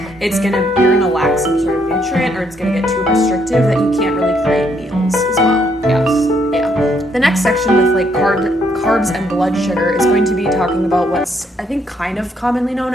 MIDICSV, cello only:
0, 0, Header, 1, 2, 480
1, 0, Start_track
1, 0, Key_signature, 1, "minor"
1, 0, Tempo, 461538
1, 789, Time_signature, 5, 2, 24, 8
1, 11692, End_track
2, 0, Start_track
2, 0, Title_t, "Cello"
2, 0, Program_c, 0, 42
2, 310, Note_on_c, 0, 55, 54
2, 490, Note_off_c, 0, 55, 0
2, 788, Note_on_c, 0, 59, 64
2, 969, Note_off_c, 0, 59, 0
2, 1269, Note_on_c, 0, 50, 57
2, 1449, Note_off_c, 0, 50, 0
2, 2228, Note_on_c, 0, 52, 66
2, 2409, Note_off_c, 0, 52, 0
2, 2712, Note_on_c, 0, 55, 61
2, 2891, Note_off_c, 0, 55, 0
2, 3193, Note_on_c, 0, 57, 67
2, 3372, Note_off_c, 0, 57, 0
2, 3673, Note_on_c, 0, 48, 60
2, 3852, Note_off_c, 0, 48, 0
2, 4626, Note_on_c, 0, 50, 78
2, 4808, Note_off_c, 0, 50, 0
2, 5109, Note_on_c, 0, 54, 55
2, 5289, Note_off_c, 0, 54, 0
2, 5589, Note_on_c, 0, 57, 62
2, 5769, Note_off_c, 0, 57, 0
2, 6068, Note_on_c, 0, 48, 57
2, 6248, Note_off_c, 0, 48, 0
2, 7029, Note_on_c, 0, 50, 72
2, 7209, Note_off_c, 0, 50, 0
2, 7512, Note_on_c, 0, 54, 53
2, 7691, Note_off_c, 0, 54, 0
2, 7989, Note_on_c, 0, 59, 68
2, 8169, Note_off_c, 0, 59, 0
2, 8474, Note_on_c, 0, 50, 61
2, 8652, Note_off_c, 0, 50, 0
2, 9192, Note_on_c, 0, 62, 45
2, 9371, Note_off_c, 0, 62, 0
2, 9430, Note_on_c, 0, 52, 64
2, 9610, Note_off_c, 0, 52, 0
2, 9906, Note_on_c, 0, 55, 49
2, 10087, Note_off_c, 0, 55, 0
2, 10391, Note_on_c, 0, 59, 55
2, 10570, Note_off_c, 0, 59, 0
2, 10867, Note_on_c, 0, 50, 50
2, 11048, Note_off_c, 0, 50, 0
2, 11586, Note_on_c, 0, 62, 40
2, 11692, Note_off_c, 0, 62, 0
2, 11692, End_track
0, 0, End_of_file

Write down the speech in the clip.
it's gonna you're gonna lack some sort of nutrient or it's gonna get too restrictive that you can't really create meals as well. yes Yeah. The next section with like carb, carbs and blood sugar is going to be talking about what's I think kind of commonly known.